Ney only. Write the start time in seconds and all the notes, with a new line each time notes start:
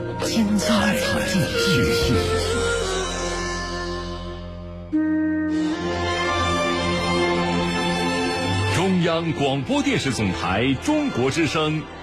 0.62 D#5
0.78 C#5
0.91 C5
1.03 C#5
1.14 C5
1.23 C#5
1.35 C5
1.50 C5
1.54 A#4
2.13 A4
2.51 A#4
2.82 F#4
3.04 F4
4.92 D#4
5.73 F4
7.13 F4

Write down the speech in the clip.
精彩继续。中央广播电视总台中国之声